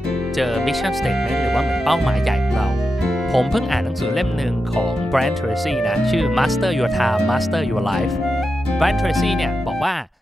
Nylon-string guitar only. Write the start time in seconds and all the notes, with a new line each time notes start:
0.04 F3 C4 E4 A4
0.54 C4 E4 A4
1.03 C3
1.28 C4 A4
2.01 C3 A#3 D#4 G4
2.51 A#3 D#4 G4
3.01 F3 C4 A4
3.51 C4 D#4 A4
3.99 A#3 D4 A4 C5
4.72 D4 A4 C5
4.96 F3
5.21 D4 A4 C5
5.95 B2 A3 C#4 D#4
6.44 A3 C#4 D#4
6.94 F#3
7.19 A3 C#4 D#4
7.92 C#3 F3 C4 D#4
8.65 F3 C4 D#4
8.90 G#2
9.15 F3 C4 D#4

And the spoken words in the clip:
เจอ mission statement หรือว่าเหมือนเป้าหมายใหญ่ของเรา ผมเพิ่งอ่านหนังสือเล่มหนึ่งของ Brian Tracy นะ ชื่อ Master Your Time Master Your Life Brian Tracy เนี่ยบอกว่า